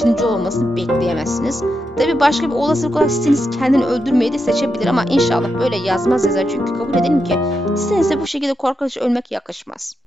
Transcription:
0.00 0.87 D#2 medium
0.00 0.19 A#3 soft
0.00 0.40 D#4 soft
0.00 0.92 G4 soft
0.00 0.92 A#4 medium
0.00 0.19 D5 medium
0.18 0.76 A#3 soft
0.18 0.89 D#5 medium
0.54 1.11 A#2 soft
0.89 3.00 D#2 medium
0.89 1.97 C5 medium
1.26 1.83 A#3 soft
1.62 2.19 G4 soft
1.97 2.55 D#4 soft
1.97 3.04 A#4 medium
2.31 2.89 A#3 soft
2.67 3.00 A#2 soft
3.01 5.14 A#2 medium
3.01 4.47 G#4 medium
3.37 3.96 A#3 soft
3.74 4.34 F4 soft
4.11 4.69 D4 soft
4.47 5.05 A#3 soft
4.47 5.19 D5 medium
4.83 5.40 F3 soft
5.17 7.23 A#2 medium
5.17 6.05 A#4 medium
5.54 6.10 A#3 soft
5.91 6.46 F4 soft
6.05 6.23 G4 medium
6.23 6.79 D4 soft
6.23 6.93 G#4 medium
6.59 7.15 A#3 soft
6.93 7.29 F3 soft
6.93 7.28 F5 medium
7.31 8.26 F2 medium
7.31 8.26 D#5 medium
7.65 8.20 G#3 soft
8.00 8.26 G4 medium

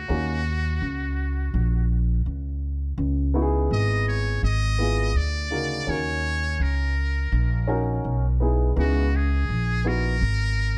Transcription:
0.00 1.87 F#4 medium
0.08 0.78 D#2 loud
0.08 0.37 A#3 medium
0.08 0.37 C#4 medium
0.08 0.38 D#4 medium
0.08 0.38 F#4 medium
0.81 1.50 C#2 medium
1.54 2.23 A#1 medium
2.26 2.95 C#2 medium
2.98 3.67 C#2 loud
3.34 4.37 B3 medium
3.34 4.38 D#4 medium
3.34 4.38 E4 medium
3.34 3.43 F#4 medium
3.42 4.41 G#4 medium
3.71 4.39 G#1 medium
3.71 4.05 D#5 loud
4.08 4.41 C#5 loud
4.43 5.12 G#1 medium
4.43 5.18 D#5 loud
4.78 5.07 B3 medium
4.78 5.07 E4 medium
4.78 5.08 F4 medium
4.78 5.08 G#4 medium
5.15 5.84 D2 medium
5.15 5.91 D5 loud
5.51 5.96 C#3 medium
5.51 5.86 D#4 medium
5.51 5.87 F#4 medium
5.51 5.87 A#4 medium
5.87 6.56 D#2 medium
5.87 6.90 C#4 medium
5.87 6.91 D#4 medium
5.87 6.91 F#4 medium
5.87 6.91 A#4 medium
5.87 6.63 C#5 loud
6.60 7.28 C#2 medium
6.60 8.06 A#4 medium
7.32 8.01 A#1 medium
7.67 8.22 C#4 medium
7.67 8.23 D#4 medium
7.67 8.23 F#4 medium
7.67 8.23 A#4 medium
8.04 8.73 B1 medium
8.40 8.69 B3 medium
8.40 8.69 D#4 medium
8.40 8.69 E4 medium
8.40 8.70 G#4 medium
8.76 9.45 C#2 loud
8.76 9.05 B3 medium
8.76 9.05 D#4 medium
8.76 9.05 E4 medium
8.76 9.17 F#4 medium
8.76 9.05 G#4 medium
9.16 9.89 G#4 medium
9.49 10.18 A#1 medium
9.84 10.13 B3 medium
9.84 10.13 D#4 medium
9.84 10.13 E4 medium
9.84 10.14 F#4 medium
9.84 10.78 A#4 loud
10.21 10.78 G#1 medium

